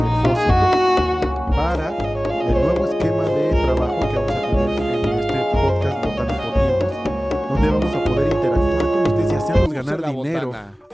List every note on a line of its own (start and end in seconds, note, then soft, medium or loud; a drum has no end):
0.00 0.27 A#1 medium
0.00 0.21 F#3 medium
0.00 0.20 D#4 medium
0.00 0.25 D#4 loud
0.12 davul high soft
0.22 0.53 F#3 medium
0.22 0.44 A#3 medium
0.22 0.45 D#4 medium
0.22 0.36 F4 medium
0.22 0.36 F4 loud
0.22 0.45 F#4 medium
0.22 davul high medium
0.36 0.51 G#4 loud
0.36 0.48 G#4 medium
0.36 davul high soft
0.46 0.62 F#2 loud
0.46 1.25 F#4 loud
0.46 1.25 F#4 medium
0.46 davul low loud
0.61 davul high soft
0.71 1.21 F#3 medium
0.71 0.94 A#3 medium
0.71 0.94 C#4 medium
0.71 0.95 F#4 medium
0.71 davul high medium
0.86 davul high soft
0.97 1.21 D#2 medium
0.97 davul high medium
1.11 davul high soft
1.22 1.46 C#2 medium
1.22 1.54 F#3 medium
1.22 1.44 A#3 medium
1.22 1.45 C#4 medium
1.22 1.45 F#4 medium
1.22 davul high medium
1.36 davul high soft
1.47 1.78 C#2 medium
1.47 davul low medium
1.52 1.70 A#4 medium
1.62 davul high soft
1.69 1.78 C5 medium
1.73 2.22 F3 medium
1.73 2.23 G#3 soft
1.73 1.96 C#4 soft
1.73 1.96 F4 medium
1.73 davul high medium
1.79 1.89 D#5 medium
1.88 2.06 F5 medium
1.88 davul high soft
1.98 2.29 G#1 medium
1.98 davul high medium
2.04 2.15 D#5 medium
2.17 2.31 C#5 medium
2.23 2.74 F3 medium
2.23 2.75 G#3 soft
2.23 2.46 C#4 soft
2.23 2.47 F4 medium
2.23 davul high medium
2.29 2.42 F5 medium
2.39 2.52 D#5 medium
2.39 davul high soft
2.48 2.80 C#2 medium
2.48 davul low medium
2.54 2.62 C5 medium
2.54 2.56 C#5 medium
2.60 2.65 C#5 medium
2.60 davul high soft
2.66 2.81 C5 medium
2.75 3.25 F3 medium
2.75 3.26 G#3 medium
2.75 2.98 C#4 soft
2.75 2.98 F4 medium
2.75 davul high medium
2.80 2.93 C#5 medium
2.89 3.04 D#5 medium
2.89 davul high soft
3.00 3.31 G#1 medium
3.00 3.29 C#5 medium
3.00 davul high medium
3.26 3.75 F3 medium
3.26 3.76 G#3 medium
3.26 3.49 C#4 soft
3.26 3.49 F4 medium
3.26 3.52 C5 medium
3.26 davul high soft
3.40 davul high soft
3.51 3.82 C#2 medium
3.51 3.69 A#4 medium
3.51 davul low medium
3.64 3.83 C5 medium
3.64 davul high soft
3.76 4.27 F3 medium
3.76 4.27 G#3 medium
3.76 3.99 C#4 medium
3.76 3.99 F4 medium
3.76 davul high medium
3.82 3.86 D#5 medium
3.87 3.94 F#5 medium
3.87 davul high soft
3.92 4.05 F5 medium
4.01 4.32 G#1 medium
4.01 4.18 D#5 medium
4.01 davul high medium
4.17 4.31 C#5 medium
4.28 4.77 F3 medium
4.28 4.77 G#3 medium
4.28 4.50 C#4 medium
4.28 4.50 F4 medium
4.28 4.45 F5 loud
4.28 davul high medium
4.40 4.55 D#5 medium
4.40 davul high soft
4.52 4.83 C#2 medium
4.52 4.67 C#5 medium
4.52 davul low medium
4.65 4.79 D#5 medium
4.65 davul high soft
4.78 5.28 F3 medium
4.78 5.28 G#3 soft
4.78 5.00 C#4 soft
4.78 5.00 F4 medium
4.78 4.95 F5 medium
4.78 davul high medium
4.91 5.08 D#5 medium
4.91 davul high soft
5.02 5.33 G#1 medium
5.02 5.13 F5 medium
5.02 davul high medium
5.11 5.19 F#5 medium
5.17 5.54 F5 medium
5.17 davul high soft
5.29 5.59 F3 medium
5.29 5.59 G#3 medium
5.29 5.51 C#4 medium
5.29 5.51 F4 medium
5.29 davul high medium
5.42 davul high soft
5.53 5.84 F#2 medium
5.53 5.69 A#4 loud
5.53 davul low medium
5.66 5.82 C5 medium
5.66 davul high soft
5.79 6.29 F#3 medium
5.79 6.01 A#3 soft
5.79 6.01 C#4 medium
5.79 6.02 F#4 medium
5.79 5.92 D#5 medium
5.91 6.06 F5 medium
5.91 5.96 F#5 soft
5.91 davul high soft
6.03 6.35 C#2 medium
6.03 6.19 D#5 medium
6.03 davul high medium
6.17 6.29 C#5 medium
6.28 6.80 F#3 medium
6.28 6.52 A#3 medium
6.28 6.52 C#4 medium
6.28 6.40 F5 medium
6.28 davul high medium
6.32 6.52 F#4 medium
6.40 6.49 D#5 medium
6.40 davul high soft
6.49 6.70 C#5 medium
6.49 6.54 D#5 medium
6.55 6.85 F#2 medium
6.55 davul low medium
6.68 6.82 C5 medium
6.68 davul high soft
6.81 7.28 F#3 medium
6.81 7.02 A#3 medium
6.81 7.02 C#4 medium
6.81 7.02 F#4 medium
6.81 6.92 C#5 medium
6.81 davul high medium
6.92 7.07 D#5 medium
6.92 davul high soft
7.05 7.35 C#2 medium
7.05 7.58 C#5 medium
7.05 davul high medium
7.29 7.60 F#3 medium
7.29 7.51 A#3 medium
7.29 7.52 C#4 medium
7.29 7.52 F#4 medium
7.29 davul high medium
7.44 davul high soft
7.55 7.85 C#2 medium
7.55 7.71 A#4 medium
7.55 davul low medium
7.69 7.80 C5 medium
7.69 davul high soft
7.80 8.28 F3 medium
7.80 8.29 G#3 soft
7.80 8.02 C#4 medium
7.80 8.02 F4 medium
7.80 7.94 D#5 medium
7.80 davul high medium
7.93 8.07 F5 medium
7.93 davul high soft
8.05 8.35 G#1 medium
8.05 8.18 D#5 medium
8.05 davul high medium
8.17 8.44 C#5 medium
8.29 8.78 F3 medium
8.29 8.79 G#3 medium
8.29 8.52 C#4 medium
8.29 8.52 F4 medium
8.29 davul high medium
8.42 8.53 C5 medium
8.42 davul high soft
8.53 8.85 C#2 medium
8.53 9.25 C#5 medium
8.53 davul low medium
8.69 davul high soft
8.79 9.29 F3 medium
8.79 9.29 G#3 medium
8.79 9.02 C#4 medium
8.79 9.02 F4 medium
8.79 davul high medium
8.94 davul high soft
9.05 9.35 G#1 loud
9.05 davul high medium
9.19 davul high soft
9.30 9.60 F3 medium
9.30 9.60 G#3 medium
9.30 9.51 C#4 medium
9.30 9.52 F4 medium
9.30 davul high medium
9.44 davul high soft
9.53 9.66 F#1 loud
9.53 9.66 C5 loud
9.53 9.66 C5 medium
9.53 davul low loud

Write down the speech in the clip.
depósito para el nuevo esquema de trabajo que vamos a tener en este podcast Botana por Tiempos, donde vamos a poder interactuar con ustedes y hacerlos ganar dinero botana.